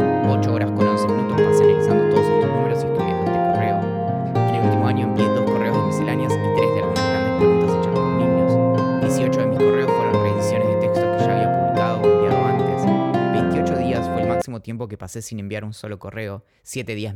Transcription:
0.00 0.23 G2 medium
0.00 0.24 C3 medium
0.00 0.25 F3 medium
0.00 0.23 C4 soft
0.00 1.35 D#4 medium
0.00 0.25 G#4 medium
0.23 2.39 G#2 medium
0.23 2.41 A#3 soft
0.79 1.87 G#3 medium
0.79 1.07 C5 medium
1.09 1.89 A#4 medium
1.33 2.39 D#3 medium
1.38 1.62 G#4 medium
1.63 1.89 G#4 medium
1.88 2.46 G#3 medium
1.88 2.44 F4 medium
2.16 2.98 A#4 medium
2.42 2.97 C#3 medium
2.42 3.79 A#3 soft
2.97 4.61 F3 medium
2.97 3.80 G4 medium
3.26 3.53 F4 medium
3.53 4.34 G#2 medium
3.53 4.63 F4 medium
3.82 4.63 A#3 soft
4.08 4.34 C3 medium
4.35 4.61 A#2 medium
4.35 5.17 G4 medium
4.62 6.25 G#2 medium
4.62 5.17 G#3 soft
4.62 6.83 C4 soft
4.62 5.99 D#4 soft
5.17 6.86 G#3 medium
5.17 5.45 C5 medium
5.47 5.73 A#4 medium
5.72 6.79 D#3 medium
5.72 6.28 C5 medium
6.00 6.79 D#4 soft
6.26 6.54 G#2 medium
6.26 6.56 A#4 medium
6.54 6.82 G2 medium
6.54 7.39 C5 medium
6.82 8.47 F2 medium
6.82 6.96 A#3 soft
6.96 9.01 C4 soft
7.38 9.55 F3 medium
7.38 7.66 G#4 medium
7.68 7.94 A#4 medium
7.92 8.73 C3 medium
7.92 8.76 C5 medium
8.21 10.38 F4 soft
8.47 8.75 A#2 medium
8.74 9.01 C3 medium
8.74 9.58 C5 medium
9.02 9.57 C#3 medium
9.02 11.20 C4 soft
9.56 10.64 F3 medium
9.56 9.85 G#4 medium
9.88 10.13 A#4 medium
10.10 11.17 G#2 medium
10.10 11.21 C5 medium
10.38 10.93 F4 soft
10.66 11.73 F3 medium
10.96 12.31 F4 medium
11.19 11.74 C3 medium
11.19 13.38 A#3 medium
11.75 12.29 F3 medium
11.75 12.03 C5 medium
12.04 12.30 G#4 medium
12.29 13.38 C3 medium
12.29 12.57 G4 medium
12.59 13.40 G4 medium
12.83 13.35 G3 medium
12.87 13.13 E4 medium
13.14 14.22 F4 medium
13.38 14.42 F2 medium
13.38 14.42 C4 soft
13.94 14.42 F3 medium
13.94 14.42 C5 medium
14.23 14.42 F4 medium

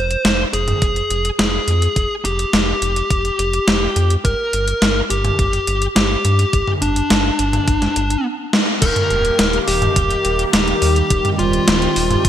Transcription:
0.00 0.16 F1 medium
0.00 0.42 C5 loud
0.11 closed hi-hat soft
0.25 0.45 F1 loud
0.25 snare loud
0.25 closed hi-hat medium
0.53 0.74 F1 loud
0.53 1.28 G#4 medium
0.53 closed hi-hat medium
0.68 closed hi-hat soft
0.68 mid tom medium
0.82 1.02 F1 medium
0.82 kick loud
0.82 closed hi-hat medium
0.96 closed hi-hat soft
1.10 1.31 F1 loud
1.10 closed hi-hat medium
1.25 closed hi-hat soft
1.39 1.59 F1 medium
1.39 2.13 G#4 medium
1.39 snare loud
1.39 closed hi-hat medium
1.68 1.88 F2 medium
1.68 closed hi-hat medium
1.82 closed hi-hat soft
1.96 2.06 F1 loud
1.96 kick loud
1.96 closed hi-hat medium
2.25 2.45 F1 medium
2.25 4.13 G4 medium
2.25 closed hi-hat medium
2.39 closed hi-hat soft
2.53 2.74 F1 loud
2.53 snare loud
2.53 closed hi-hat medium
2.82 3.02 F1 loud
2.82 closed hi-hat medium
2.96 closed hi-hat medium
3.10 3.31 F1 medium
3.10 kick loud
3.10 closed hi-hat medium
3.25 closed hi-hat soft
3.39 3.59 F1 loud
3.39 closed hi-hat medium
3.53 closed hi-hat soft
3.68 3.88 F1 medium
3.68 snare loud
3.68 closed hi-hat medium
3.96 4.16 F2 medium
3.96 closed hi-hat medium
4.10 closed hi-hat soft
4.25 4.35 G1 loud
4.25 4.99 A#4 medium
4.25 kick loud
4.25 closed hi-hat medium
4.53 4.74 G1 medium
4.53 closed hi-hat medium
4.68 closed hi-hat medium
4.82 5.02 G1 loud
4.82 snare loud
4.82 closed hi-hat medium
5.10 5.31 G1 medium
5.10 5.85 G4 medium
5.10 closed hi-hat medium
5.25 closed hi-hat medium
5.25 mid tom medium
5.39 5.59 G1 medium
5.39 kick loud
5.39 closed hi-hat medium
5.53 closed hi-hat soft
5.67 5.88 G1 loud
5.67 closed hi-hat medium
5.82 closed hi-hat medium
5.96 6.16 G1 medium
5.96 6.70 G4 loud
5.96 snare loud
5.96 closed hi-hat medium
6.25 6.45 G2 medium
6.25 closed hi-hat medium
6.39 closed hi-hat soft
6.53 6.63 G1 loud
6.53 kick loud
6.53 closed hi-hat medium
6.68 mid tom medium
6.82 7.02 G1 medium
6.82 8.25 D4 medium
6.82 closed hi-hat medium
6.96 closed hi-hat medium
7.10 7.31 G1 loud
7.10 snare loud
7.10 closed hi-hat medium
7.39 7.59 G1 loud
7.39 closed hi-hat medium
7.53 closed hi-hat medium
7.53 mid tom medium
7.68 7.88 G1 medium
7.68 kick loud
7.68 closed hi-hat medium
7.82 snare soft
7.82 closed hi-hat soft
7.96 8.17 G1 loud
7.96 closed hi-hat medium
8.10 closed hi-hat medium
8.53 snare medium
8.82 8.92 D#1 loud
8.82 12.28 D#3 medium
8.82 12.28 G3 medium
8.82 11.08 A#3 medium
8.82 12.28 G4 medium
8.82 9.56 A#4 medium
8.82 kick loud
8.82 closed hi-hat loud
8.82 crash loud
8.96 closed hi-hat soft
8.96 mid tom medium
9.10 9.31 D#1 medium
9.10 closed hi-hat soft
9.25 closed hi-hat soft
9.39 9.59 D#1 loud
9.39 snare loud
9.39 closed hi-hat loud
9.53 closed hi-hat soft
9.68 9.88 D#1 loud
9.68 10.42 G4 medium
9.68 open hi-hat medium
9.82 closed hi-hat soft
9.82 mid tom medium
9.96 10.16 D#1 loud
9.96 kick loud
9.96 closed hi-hat medium
10.11 closed hi-hat soft
10.25 10.45 D#1 loud
10.25 closed hi-hat medium
10.39 closed hi-hat soft
10.53 10.74 D#1 medium
10.53 11.28 G4 medium
10.53 snare loud
10.53 closed hi-hat loud
10.68 closed hi-hat soft
10.82 11.02 D#2 loud
10.82 open hi-hat medium
10.96 closed hi-hat soft
11.10 11.21 D#1 loud
11.10 12.28 C4 medium
11.10 kick loud
11.10 closed hi-hat loud
11.25 closed hi-hat soft
11.25 mid tom medium
11.39 11.59 D#1 medium
11.39 12.28 F4 loud
11.39 closed hi-hat soft
11.53 closed hi-hat soft
11.68 11.88 D#1 loud
11.68 snare loud
11.68 closed hi-hat loud
11.82 closed hi-hat soft
11.96 12.17 D#1 loud
11.96 open hi-hat medium
12.11 closed hi-hat soft
12.11 mid tom medium
12.25 12.28 D#1 loud
12.25 kick loud
12.25 closed hi-hat loud

